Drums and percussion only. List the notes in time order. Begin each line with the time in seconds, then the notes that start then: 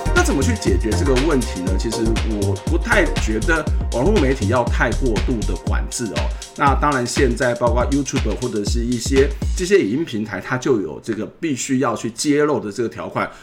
0.06 closed hi-hat, cabasa
0.16 kick, snare, clap, closed hi-hat, cabasa
0.31 snare, clap, closed hi-hat, cabasa
0.42 closed hi-hat, open hi-hat, cabasa
0.55 closed hi-hat, cabasa
0.66 kick, closed hi-hat, cabasa
0.80 closed hi-hat, cabasa
0.91 closed hi-hat, open hi-hat, cabasa
1.05 closed hi-hat, cabasa
1.16 snare, clap, closed hi-hat, cabasa
1.31 closed hi-hat, cabasa
1.41 closed hi-hat, open hi-hat, cabasa
1.55 closed hi-hat, cabasa
1.67 kick, closed hi-hat, cabasa
1.80 closed hi-hat, cabasa
1.92 closed hi-hat, open hi-hat, cabasa
2.05 closed hi-hat, cabasa
2.16 kick, snare, clap, closed hi-hat, cabasa
2.31 snare, closed hi-hat, cabasa
2.42 closed hi-hat, open hi-hat, cabasa
2.55 snare, closed hi-hat, cabasa
2.67 kick, closed hi-hat, cabasa
2.81 snare, cabasa
2.91 closed hi-hat, open hi-hat, cabasa
3.06 closed hi-hat, cabasa
3.16 kick, snare, clap, closed hi-hat, cabasa
3.31 closed hi-hat, cabasa
3.42 closed hi-hat, open hi-hat, cabasa
3.55 closed hi-hat, cabasa
3.67 kick, closed hi-hat
3.81 kick
3.92 closed hi-hat, open hi-hat
4.06 closed hi-hat
4.16 kick, snare, clap, closed hi-hat
4.31 snare, clap, closed hi-hat
4.41 closed hi-hat, open hi-hat
4.56 closed hi-hat
4.67 kick, closed hi-hat
4.92 closed hi-hat, open hi-hat
5.06 closed hi-hat
5.16 kick, snare, clap, closed hi-hat
5.31 closed hi-hat
5.42 closed hi-hat, open hi-hat
5.56 closed hi-hat
5.67 kick, closed hi-hat
5.92 open hi-hat
6.06 closed hi-hat
6.17 kick, clap, closed hi-hat
6.31 closed hi-hat
6.42 open hi-hat
6.56 closed hi-hat
6.67 kick, closed hi-hat
6.92 open hi-hat
7.06 closed hi-hat
7.17 kick, clap, closed hi-hat
7.31 closed hi-hat
7.42 open hi-hat
7.56 closed hi-hat
7.67 kick, closed hi-hat
7.81 kick, closed hi-hat
7.92 open hi-hat
8.06 closed hi-hat
8.17 kick, clap, closed hi-hat
8.31 clap, closed hi-hat
8.42 open hi-hat
8.56 closed hi-hat
8.67 kick, closed hi-hat
8.92 open hi-hat
9.06 kick, closed hi-hat
9.17 kick, clap, closed hi-hat
9.31 closed hi-hat
9.42 kick, crash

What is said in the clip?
那怎么去解决这个问题呢？其实我不太觉得网络媒体要太过度的管制哦。那当然，现在包括 YouTube 或者是一些这些影音平台，它就有这个必须要去揭露的这个条款。